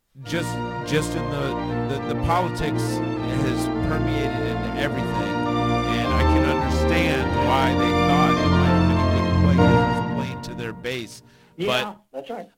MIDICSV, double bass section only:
0, 0, Header, 1, 2, 480
1, 0, Start_track
1, 0, Key_signature, -2, "major"
1, 0, Tempo, 579151
1, 220, Time_signature, 4, 2, 24, 8
1, 6457, Tempo, 600601
1, 9819, End_track
2, 0, Start_track
2, 0, Title_t, "Double bass section"
2, 0, Program_c, 0, 48
2, 212, Note_on_c, 0, 34, 41
2, 642, Note_off_c, 0, 34, 0
2, 693, Note_on_c, 0, 34, 48
2, 1122, Note_off_c, 0, 34, 0
2, 1177, Note_on_c, 0, 34, 55
2, 1606, Note_off_c, 0, 34, 0
2, 1661, Note_on_c, 0, 34, 53
2, 2090, Note_off_c, 0, 34, 0
2, 2142, Note_on_c, 0, 34, 51
2, 2571, Note_off_c, 0, 34, 0
2, 2627, Note_on_c, 0, 34, 59
2, 3053, Note_off_c, 0, 34, 0
2, 3104, Note_on_c, 0, 34, 65
2, 3529, Note_off_c, 0, 34, 0
2, 3587, Note_on_c, 0, 34, 65
2, 4004, Note_off_c, 0, 34, 0
2, 4058, Note_on_c, 0, 34, 62
2, 4476, Note_off_c, 0, 34, 0
2, 4530, Note_on_c, 0, 34, 65
2, 4954, Note_off_c, 0, 34, 0
2, 5007, Note_on_c, 0, 39, 84
2, 5434, Note_off_c, 0, 39, 0
2, 5489, Note_on_c, 0, 39, 79
2, 5915, Note_off_c, 0, 39, 0
2, 5968, Note_on_c, 0, 29, 77
2, 6399, Note_off_c, 0, 29, 0
2, 6449, Note_on_c, 0, 29, 89
2, 6868, Note_off_c, 0, 29, 0
2, 6919, Note_on_c, 0, 29, 93
2, 7345, Note_off_c, 0, 29, 0
2, 7399, Note_on_c, 0, 29, 75
2, 7836, Note_off_c, 0, 29, 0
2, 7890, Note_on_c, 0, 34, 74
2, 8160, Note_off_c, 0, 34, 0
2, 9819, End_track
0, 0, End_of_file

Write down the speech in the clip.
just just in the, the the politics has permeated into everything, and I can understand why they thought it might have been a good play because it's playing to their base. Yeah, that's right.